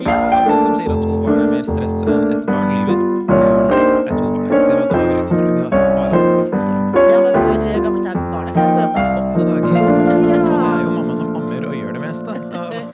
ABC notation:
X:1
M:4/4
L:1/8
Q:"Swing" 1/4=148
K:Bb
V:1 name="Grand piano"
f g a3 z3 | z8 | [_D_d]2 [Gc] z3 [Dd]2 | [CEF_c=c] z3 [_D_d]2 [CFc] z |
z2 [_D_d]2 [=B,FG=B] z3 | z2 g2 f z3 | [B,,F,A,Df]8- | [B,,F,A,Df]8 |]
V:2 name="Grand piano"
B,,,2 [A,B,D] z F,,,2 [A,B,D] z | F,,,2 [A,B,D] z [G,,=B,]2 [G,B,F] z | [C,,B,,]2 [B,CDE] z G,,,2 [B,CDE] z | F,,2 [F,B,E] z C,,2 [F,B,E] z |
[G,,=B,]2 [G,B,F] z D,,2 [G,B,F] z | F,,2 [F,B,E] z C,,2 [F,B,E] z | z2 [FAcfac'f']6- | [FAcfac'f']8 |]